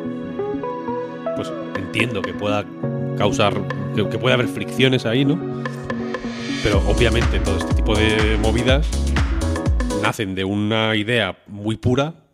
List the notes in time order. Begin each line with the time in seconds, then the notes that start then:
Already playing: E3 B3 C#4 E4 G#4 C#5
0.04 B3
0.15 B4
0.39 B3 G#4
0.53 C#4
0.63 B4
0.88 B3 B4
1.26 E5
1.37 C#4
1.51 E4
1.75 cross-stick
2.00 B3, cross-stick
2.10 B4
2.24 cross-stick
2.34 B3
2.48 C#4
2.83 C#3 A#3 C#4 F#4 A#4 C#5
3.32 C#4
3.46 F#4
3.70 cross-stick
3.95 A#3
4.05 C#5
4.29 A#3
4.43 C#4
4.78 A#3 D#5
5.27 C#4
5.41 F#4
5.65 cross-stick
5.76 reverse cymbal
5.90 A#3, cross-stick
6.00 F#4
6.14 cross-stick
6.24 A#3
6.39 A#3
6.49 C#4
6.73 E3 B3 D#4 E4 G#4 C#5, kick, closed hi-hat, crash, impact, cabasa
6.87 snare
6.97 C#2, closed hi-hat, open hi-hat, cabasa
7.12 closed hi-hat, cabasa
7.22 C#4, kick, snare, clap, closed hi-hat, cabasa
7.36 E4
7.46 E2 B3 D#4 E4 G#4 C#5, closed hi-hat, open hi-hat, cabasa
7.60 B3 D#4 E4 G#4 C#5, cross-stick, closed hi-hat, cabasa
7.71 kick, closed hi-hat, cabasa
7.85 B3
7.95 E2 B3 D#4 E4 G#4 B4, closed hi-hat, open hi-hat, cabasa
8.09 snare, closed hi-hat, cabasa
8.19 B3, kick, snare, clap, closed hi-hat, open hi-hat, cabasa
8.34 C#4, snare
8.44 C#2, closed hi-hat, open hi-hat, cabasa
8.58 B3 D#4 E4 G#4 C#5, snare, closed hi-hat, cabasa
8.68 B3, kick, closed hi-hat, cabasa
8.83 snare
8.93 C#2, closed hi-hat, open hi-hat, cabasa
9.07 snare, closed hi-hat, cabasa
9.17 C#4, kick, snare, clap, closed hi-hat, cabasa
9.31 E4
9.41 E2 B3 D#4 E4 G#4 C#5, closed hi-hat, open hi-hat, cabasa
9.56 B3 D#4 E4 G#4 C#5, cross-stick, closed hi-hat, cabasa
9.66 kick, closed hi-hat, cabasa
9.80 B3, cross-stick, open hi-hat
9.90 B3 D#4 E4 G#4 B4 C#5, closed hi-hat, open hi-hat, cabasa
10.04 cross-stick, snare, closed hi-hat, cabasa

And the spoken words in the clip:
mm, pues entiendo que pueda causar, que, que pueda haber fricciones ahí, ¿no? Pero obviamente todo este tipo de movidas nacen de una idea muy pura